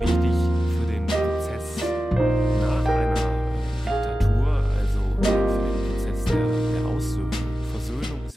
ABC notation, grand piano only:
X:1
M:4/4
L:1/8
Q:"Swing" 1/4=58
K:Eb
V:1 name="Grand piano"
[Bf]2 [Ge] [Fd] [Ec] [Bg]2 [Af]- | [Af] z [Ge]2 [EB]3 z |]
V:2 name="Grand piano"
[F,B,CF]8 | z2 [G,B,CF]6 |]